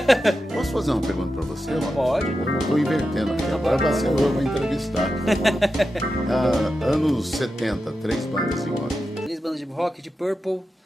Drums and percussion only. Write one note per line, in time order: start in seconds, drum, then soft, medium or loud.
0.25 snare medium
0.25 closed hi-hat soft
0.49 open hi-hat soft
0.63 kick soft
0.63 open hi-hat soft
1.03 snare medium
1.03 closed hi-hat soft
1.42 kick soft
1.42 open hi-hat soft
1.81 snare medium
1.81 closed hi-hat soft
2.07 open hi-hat soft
2.21 kick soft
2.21 ride soft
2.60 kick soft
2.60 snare medium
2.60 hi-hat pedal medium
2.60 ride medium
2.85 ride soft
2.99 kick soft
2.99 ride medium
3.39 kick soft
3.39 snare medium
3.39 hi-hat pedal soft
3.39 ride medium
3.78 kick soft
3.78 ride soft
4.18 kick soft
4.18 snare medium
4.18 hi-hat pedal medium
4.18 ride medium
4.57 kick soft
4.57 ride medium
4.96 kick soft
4.96 snare medium
4.96 hi-hat pedal medium
4.96 ride medium
5.35 kick soft
5.35 ride medium
5.74 kick soft
5.74 snare medium
5.74 hi-hat pedal medium
5.74 ride medium
6.00 ride medium
6.14 kick soft
6.53 kick soft
6.53 snare medium
6.53 hi-hat pedal medium
6.53 ride medium
6.93 kick soft
6.93 ride medium
7.33 kick soft
7.33 snare medium
7.33 hi-hat pedal medium
7.33 ride medium
7.58 ride medium
7.72 kick soft
8.11 kick soft
8.11 snare medium
8.11 hi-hat pedal medium
8.11 ride medium
8.51 kick soft
8.51 ride soft
8.77 ride soft
8.90 kick soft
8.90 snare medium
8.90 hi-hat pedal medium
8.90 ride medium
9.17 ride soft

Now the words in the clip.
Posso fazer uma pergunta para você, Robson? Pode. Eu estou invertendo aqui. Não, Agora ser eu a entrevistar. ah, anos 70, três bandas de rock. Três bandas de rock, de Purple,